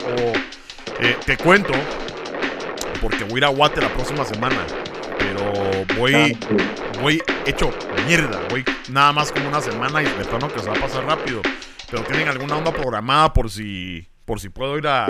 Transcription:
Already playing: F#1
0.00 closed hi-hat
0.17 kick, snare, closed hi-hat, shaker
0.26 snare, closed hi-hat
0.34 snare, closed hi-hat
0.52 closed hi-hat, shaker
0.70 closed hi-hat
0.78 snare, closed hi-hat
0.86 F#1, kick, snare, closed hi-hat, shaker
0.96 cross-stick, closed hi-hat
1.04 snare, closed hi-hat
1.13 cross-stick
1.21 snare, closed hi-hat, shaker
1.30 cross-stick, snare, closed hi-hat, shaker
1.39 F#1, snare, closed hi-hat, shaker
1.47 snare, closed hi-hat
1.56 A1, kick, closed hi-hat, shaker
1.65 cross-stick, closed hi-hat
1.73 snare, closed hi-hat
1.78 snare, closed hi-hat
1.82 snare, closed hi-hat
1.86 snare, closed hi-hat
1.90 snare, closed hi-hat, shaker
2.00 snare, closed hi-hat
2.08 E1, kick, closed hi-hat
2.17 closed hi-hat
2.25 snare, closed hi-hat, shaker
2.34 cross-stick
2.43 snare, closed hi-hat
2.52 cross-stick
2.60 closed hi-hat, shaker
2.69 cross-stick
2.77 closed hi-hat
2.87 closed hi-hat
2.95 kick, snare, closed hi-hat, shaker
3.12 snare, closed hi-hat
3.30 closed hi-hat, shaker
3.47 closed hi-hat
3.56 snare, closed hi-hat
3.64 E1, kick, snare, closed hi-hat, shaker
3.73 cross-stick
3.81 snare, closed hi-hat
3.90 cross-stick
3.99 E1, closed hi-hat, shaker
4.07 cross-stick, snare
4.16 closed hi-hat
4.34 kick, closed hi-hat, shaker
4.42 cross-stick
4.51 B1, snare, closed hi-hat
4.68 closed hi-hat, shaker
4.77 snare
4.85 E1, kick, closed hi-hat
4.95 closed hi-hat
5.03 snare, closed hi-hat, shaker
5.12 cross-stick
5.20 snare, closed hi-hat
5.29 cross-stick
5.38 closed hi-hat, shaker
5.47 cross-stick
5.55 closed hi-hat
5.64 closed hi-hat
5.72 kick, snare, closed hi-hat, shaker
5.89 snare, closed hi-hat
6.07 closed hi-hat, shaker
6.24 closed hi-hat
6.33 snare, closed hi-hat
6.42 E1, kick, snare, closed hi-hat, shaker
6.51 cross-stick
6.59 snare, closed hi-hat
6.68 cross-stick
6.76 E1, closed hi-hat, shaker
6.85 cross-stick, snare
6.94 closed hi-hat
7.11 kick, closed hi-hat, shaker
7.20 cross-stick
7.29 E1, snare, closed hi-hat
7.46 closed hi-hat, shaker
7.54 snare
7.63 F#1, kick, closed hi-hat
7.72 closed hi-hat
7.80 snare, closed hi-hat, shaker
7.89 cross-stick
7.97 snare, closed hi-hat
8.07 cross-stick
8.14 closed hi-hat, shaker
8.24 cross-stick
8.33 closed hi-hat
8.42 closed hi-hat
8.49 kick, snare, closed hi-hat, shaker
8.67 snare, closed hi-hat
8.84 closed hi-hat, shaker
9.02 closed hi-hat
9.10 snare, closed hi-hat
9.19 F#1, kick, snare, closed hi-hat, shaker
9.28 cross-stick
9.37 snare, closed hi-hat
9.45 cross-stick
9.54 F#1, closed hi-hat, shaker
9.63 cross-stick, snare
9.71 closed hi-hat
9.89 kick, closed hi-hat, shaker
9.97 cross-stick
10.05 C2, snare, closed hi-hat
10.23 closed hi-hat, shaker
10.31 snare
10.41 F#1, kick, closed hi-hat
10.49 closed hi-hat
10.57 snare, closed hi-hat, shaker
10.67 cross-stick
10.75 snare, closed hi-hat
10.84 cross-stick
10.93 closed hi-hat, shaker
11.01 cross-stick
11.10 closed hi-hat
11.18 closed hi-hat
11.27 kick, snare, closed hi-hat, shaker
11.44 snare, closed hi-hat
11.62 closed hi-hat, shaker
11.79 closed hi-hat
11.88 snare, closed hi-hat
11.96 F#1, kick, snare, closed hi-hat, shaker
12.05 cross-stick, closed hi-hat
12.14 snare, closed hi-hat
12.23 cross-stick
12.31 closed hi-hat, shaker
12.40 cross-stick, snare, shaker
12.49 F#1, closed hi-hat, shaker
12.66 A1, kick, closed hi-hat, shaker
12.75 cross-stick

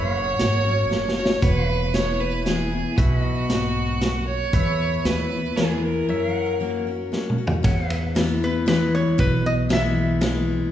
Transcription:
Already playing: F#1 F#2 B4 C#5 E5
0.13 C#5 F#5
0.39 G#1 F#3 A#3 C#4 F#4, snare, closed hi-hat
0.64 C#4 F#4
0.90 F#1 F#3 A#3 C#4 F#4, snare
1.08 snare
1.16 C#4 F#4 C#5
1.25 snare
1.42 E1 E2 B4 C#5 F#5, kick, closed hi-hat
1.67 B4 E5
1.93 E3 G#3 B3 E4 C#5, snare, closed hi-hat
2.20 B3 E4 B4
2.46 E3 G#3 B3 E4 G#4, snare, closed hi-hat
2.71 B3 E4
2.97 B1 B2 F#4 B4 E5, kick, closed hi-hat
3.19 D#5
3.50 G#2, snare, closed hi-hat
4.01 F#2, snare, closed hi-hat
4.27 C#5
4.53 E2 B4 E5, kick, closed hi-hat
5.05 D#2 E3 G#3 B3 E4 B4, snare, closed hi-hat
5.31 B3 E4
5.57 E2 E3 G#3 B3 E4 G#4, snare, closed hi-hat
5.84 A#4
6.09 F#2 C#5 E5
6.35 F#5
6.60 F#3 A#3 C#4 F#4
6.87 C#4 F#4
7.12 F#3 A#3 C#4 F#4, snare
7.30 mid tom
7.38 C#4 F#4
7.47 floor tom
7.63 E2 C#5 F#5, kick, ride
7.89 B4 E5, ride
8.15 E3 G#3 B3 E4, snare, ride
8.41 B3 E4 B4
8.66 E3 G#3 B3 E4 B4, snare, ride
8.95 C#5
9.18 B1 B2 B4, kick, ride
9.46 D#5
9.69 E3 G#3 B3 E4 E5, snare, ride
10.21 E3 G#3 B3 E4, snare, ride

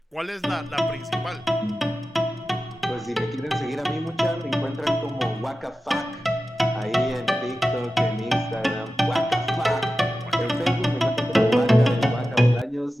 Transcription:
0.44 D4
0.78 E4
1.13 F#4
1.47 E4
1.81 D4
2.16 E4
2.50 F#4
2.83 G4
3.17 A4
3.51 G4
3.85 F#4
4.19 E4
4.53 D4
4.87 E4
5.21 F#4
5.91 D4 D5
6.26 E5
6.60 E4 F#5
6.94 F#4 E5
7.28 G4 D5
7.62 F#4 E5
7.97 E4 F#5
8.32 D4 G5
8.65 C#4 A5
8.99 D4 G5
9.16 E4
9.32 F#4 F#5
9.49 G4
9.65 A4 E5
9.83 G4
9.99 F#4 D5
10.33 E4 E5
10.50 D4
10.67 C#4 F#5
10.84 D4
11.01 E4
11.18 D4
11.35 A2 C#4 E5
11.53 B3
11.69 B2 A3
11.86 C#4
12.03 C#3 F#5
12.38 B2 G#5

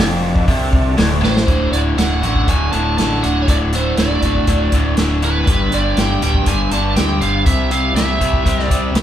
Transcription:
Already playing: F1 D4 F#4 A4 D5
0.00 F2
0.36 kick
0.48 C2 C3, kick, open hi-hat
0.73 kick
0.97 D1 D2, snare, open hi-hat
1.22 A1 A2 C5, snare
1.37 snare
1.47 D1 D2 A2 D3 D4 F#4 A4 D5, kick, closed hi-hat
1.71 D1 D2 A2 D3 D5, closed hi-hat
1.96 D1 D2 A2 D3 F#5, snare, closed hi-hat
2.22 A1 D2 A2 D3 F#5, closed hi-hat
2.35 kick
2.48 D1 D2 A2 D3 G#5, kick, closed hi-hat
2.72 D1 D2 A2 D3 A5, closed hi-hat
2.98 A1 D2 A2 D3 A5, snare, closed hi-hat
3.22 D1 D2 A2 D3 F#5, closed hi-hat
3.42 C#5
3.48 D1 D2 A2 D3 D5, kick, closed hi-hat
3.73 D2 A2 D3 C5, closed hi-hat
3.97 D1 D2 A2 D3 D5, snare, closed hi-hat
4.22 D1 D2 A2 D3, kick, closed hi-hat
4.35 kick
4.47 D1 D2 A2 D3, kick, closed hi-hat
4.72 D1 D2 A2 D3, kick, closed hi-hat
4.97 D1 D2 A2 D3, snare, closed hi-hat
5.22 D2 A2 D3 B4, closed hi-hat
5.46 G1 G2 D3 G3 D4 G4 B4 D5, kick, closed hi-hat
5.72 G1 G2 D3 G3 D5, closed hi-hat
5.97 G1 G2 D3 G3 G5, snare, closed hi-hat
6.22 D1 G2 D3 G3 G5, closed hi-hat
6.34 kick
6.46 G1 G2 D3 G3 G#5, kick, closed hi-hat
6.71 G1 G2 D3 G3 A5, closed hi-hat
6.96 D2 G2 D3 G3 G5, snare, closed hi-hat
7.20 G1 G2 D3 G3 F5, closed hi-hat
7.46 C2 C3 G3 C4 E4 G4 C5 E5, kick, closed hi-hat
7.71 C3 G3 C4 F5, closed hi-hat
7.94 C2 C3 G3 C4 E5, snare, closed hi-hat
8.20 C2 C3 G3 C4, kick, closed hi-hat
8.33 kick
8.45 C2 C3 G3 C4, kick, closed hi-hat
8.59 D5, snare
8.70 C2 C3 G3 C4, kick, closed hi-hat
8.95 C2 C3 G3 C4, snare, closed hi-hat

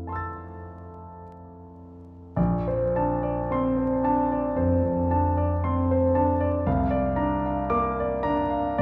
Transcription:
Already playing: A3 C4 E4 A4 F5
0.07 A5 C6
0.12 E6 A6
2.36 A#1 D5
2.68 C5
2.96 D4 A5
3.23 D5
3.51 C4 C6
3.77 C5
4.04 D4 A5
4.32 D5
4.56 F2 C5
4.82 F2
5.10 D4 A5
5.37 D5
5.64 C4 C6
5.91 C5
6.15 D4 A5
6.40 D5
6.67 C2 F5
6.91 D5
7.16 D4 A#5
7.46 F5
7.70 A#3 D6
8.00 D5
8.23 D4 A#5
8.50 F5
8.78 D5 A#5

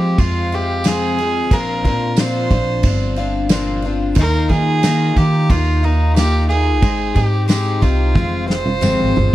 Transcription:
Already playing: F3 G#3 C4 F4 G4
0.18 F2 F3 G#3 C4 F4, kick, crash
0.52 F3 G#3 C4 F4 G4, crash
0.84 F2 C3 F3 G#3 C4 F4 G#4, snare, tambourine, crash
1.19 F3 G#3 C4 F4, crash
1.51 A#1 A#2 F3 C4 D4 F4 A#4, kick, crash
1.84 A#2 C4 D4 F4, kick, crash
2.17 A#2 F3 C4 D4 F4, snare, tambourine, crash
2.21 C5
2.51 A#1 C4 D4 F4, kick, crash
2.83 G1 F3 C4 D4 F4, kick, crash
3.16 C4 D4 F4, crash
3.49 A#2 F3 C4 D4 F4, snare, tambourine, crash
3.82 D4 F4, crash
3.87 C4
4.15 D#2 D#3 A#3, kick, crash
4.19 D#4 F4 A#4
4.49 D#3 A#3 D#4 F4 G#4, kick, crash
4.83 D#3 A#3 D#4 F4, snare, tambourine, crash
5.16 D#3 A#3 D#4 F4 G4, kick, crash
5.50 D#2 D#3 A#3 D#4 F4, kick, crash
5.83 A#3 D#4 F4, crash
6.16 D#3 A#3 D#4 F4 G4, snare, tambourine, crash
6.49 A#3 D#4 F4 G#4, crash
6.82 G#1 G#3 C4 D#4, kick, crash
7.14 G#2 C4 D#4 G4, kick, crash
7.48 G#3 C4 D#4 G4, snare, tambourine, crash
7.81 C2 C4 D#4 F4 G4, kick, crash
8.15 F1 F3 G#3 C4 F4, kick, high tom
8.48 F3 G#3 C4 F4 C5, snare
8.66 mid tom
8.81 F2 C3 F3 G#3 C4 F4, mid tom, tambourine
9.00 G#1
9.16 G1 F3 G#3 C4 F4, floor tom

